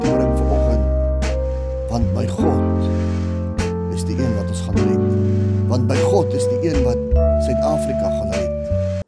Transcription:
0.00 C2 A#3 C4, brush sweep, snare
0.07 D#4 D#5
0.11 G4
1.22 brush sweep, snare, hi-hat pedal
1.29 C5
2.01 F#2
2.38 F2 A3 C4, brush sweep
2.42 D#4 G4
3.57 F2 A4, brush sweep, snare, hi-hat pedal
4.18 C5
4.73 G2 A3, brush sweep, snare
4.77 B2 D4 F#4
5.94 B4, brush sweep, snare, hi-hat pedal
6.73 D2, snare
7.11 D2, brush sweep
7.16 E5
8.32 D5, brush sweep, snare, hi-hat pedal
8.70 F#2

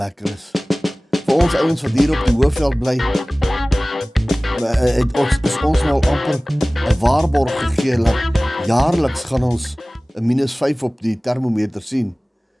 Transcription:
0.25 snare
0.55 snare
0.70 snare
0.84 snare
1.13 snare
1.28 snare
1.39 A1 C#4 G4 B4, kick, closed hi-hat
1.70 A2, closed hi-hat
1.85 A2, muted overdriven electric guitar stroke, snare
1.98 A1, muted overdriven electric guitar stroke, snare, closed hi-hat
2.13 C#4 G4 B4
2.27 muted overdriven electric guitar stroke, kick, closed hi-hat
2.42 C#2, muted overdriven electric guitar stroke, kick
2.56 A1, muted overdriven electric guitar stroke, closed hi-hat
2.72 muted overdriven electric guitar stroke
2.85 closed hi-hat
2.99 A1 C#4 G4 B4
3.15 snare, closed hi-hat
3.28 C#2, muted overdriven electric guitar stroke, snare
3.42 G1 C#4 G4 B4, kick, closed hi-hat
3.58 G#1, muted overdriven electric guitar stroke
3.71 A1 C#4 G4 B4, kick, closed hi-hat
4.01 A2, closed hi-hat
4.16 A2, muted overdriven electric guitar stroke, kick, snare
4.28 A1, muted overdriven electric guitar stroke, snare, closed hi-hat
4.44 C#4 G4 B4
4.57 muted overdriven electric guitar stroke, closed hi-hat
4.73 C#2, muted overdriven electric guitar stroke, kick
4.87 A1, closed hi-hat
5.01 muted overdriven electric guitar stroke
5.15 C#4 G4 B4, closed hi-hat
5.31 A1, muted overdriven electric guitar stroke, kick
5.44 C#4 G4 B4, snare, closed hi-hat
5.60 C#2, muted overdriven electric guitar stroke
5.74 C2 C#4 G4 B4, kick, closed hi-hat
5.89 C#2, muted overdriven electric guitar stroke
6.03 D2 D#4 F4 B4, kick, closed hi-hat
6.14 E4 F#4 C5
6.32 D3, closed hi-hat
6.47 D3, muted overdriven electric guitar stroke, snare
6.61 D2, muted overdriven electric guitar stroke, snare, closed hi-hat
6.76 E4 F#4 C5
6.90 muted overdriven electric guitar stroke, kick, closed hi-hat
7.06 F#2, muted overdriven electric guitar stroke, kick
7.19 D2, closed hi-hat
7.35 muted overdriven electric guitar stroke
7.47 E4 F#4 C5, closed hi-hat
7.63 D2, muted overdriven electric guitar stroke
7.78 snare, closed hi-hat
7.92 F#2, muted overdriven electric guitar stroke
8.05 C2 E4 F#4 C5, kick, closed hi-hat
8.21 C#2, muted overdriven electric guitar stroke
8.35 D2 E4 F#4 C5, kick, closed hi-hat
8.64 D3, closed hi-hat
8.79 D3, muted overdriven electric guitar stroke, kick, snare
8.92 D2, muted overdriven electric guitar stroke, snare, closed hi-hat
9.08 E4 F#4 C5
9.20 muted overdriven electric guitar stroke, closed hi-hat
9.35 F#2, muted overdriven electric guitar stroke, kick
9.51 D2, closed hi-hat
9.65 muted overdriven electric guitar stroke
9.78 E4 F#4 C5, open hi-hat
9.94 D2, muted overdriven electric guitar stroke, kick
10.09 snare, closed hi-hat
10.22 F#2, muted overdriven electric guitar stroke
10.36 C2 E4 F#4 C5, kick, closed hi-hat
10.52 C#2, muted overdriven electric guitar stroke

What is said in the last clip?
lekker is. Vir ons ouens wat hier op die Hoëveld bly, eh, het ons is ons nou al amper 'n waarborg gegee dat jaarliks gaan ons 'n -5 op die termometer sien.